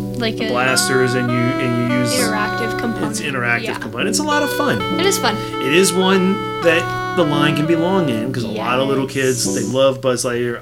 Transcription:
X:1
M:4/4
L:1/16
Q:"Swing 16ths" 1/4=99
K:D
V:1 name="Tenor saxophone"
z4 F4 E4 D2 F2- | F4 z8 B3 A- | A4 A3 B A3 F4 E- | E2 D4 z8 z2 |]
V:2 name="FM electric piano"
[G,DFB]12- [G,DFB]2 [G,DFc]2- | [G,DFc]8- [G,DFc]2 [G,DFc]6 | [F,DEc]16 | [F,DEc]12- [F,DEc]2 [G,DFB]2 |]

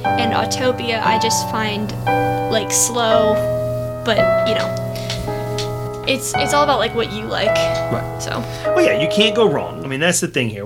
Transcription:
X:1
M:3/4
L:1/8
Q:1/4=56
K:C#dor
V:1 name="Grand piano"
=g2 =a2 g2 | d2 e4 | f2 e2 d2 |]
V:2 name="Grand piano"
=G,,2 F,2 [=DB]2 | E,,2 F,2 [DG]2 | C,,2 E,2 [DG]2 |]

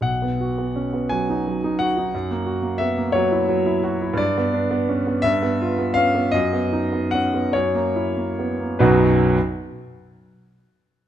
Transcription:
X:1
M:6/8
L:1/16
Q:3/8=56
K:B
V:1 name="Grand piano"
f6 g4 f2- | f4 e2 c6 | =d6 e4 =f2 | d4 f2 c6 |
[B,,,F,,F,B,DFB]2 z8 z2 |]
V:2 name="Grand piano"
B,,, B, F B, C B, F, D F, D F D | F,, A, F A, B, A, F, E F, E F E | =G,, B, =D B, C B, G,, B, =F B, C B, | F,, B, D B, C B, F,, A, E A, B, A, |
z12 |]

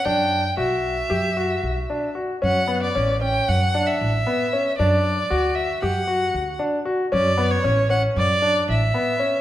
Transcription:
X:1
M:9/8
L:1/16
Q:3/8=77
K:D
V:1 name="Violin"
g4 e12 z2 | f3 d3 g2 f3 e6- e | d6 e2 f6 z4 | d3 c3 f2 d4 e6 |]
V:2 name="Grand piano"
D4 F4 G2 F4 D2 F2 | C2 B,2 C2 C4 D4 B,2 C2 | D4 F4 G2 F4 D2 F2 | C2 B,2 C2 C4 D4 B,2 C2 |]
V:3 name="Upright bass" clef=bass
F,,4 B,,,4 F,,4 B,,,2 z4 | F,,4 A,,,4 F,,4 A,,,2 z4 | F,,4 D,,4 F,,4 D,,2 z4 | F,,4 A,,,4 F,,4 A,,,2 z4 |]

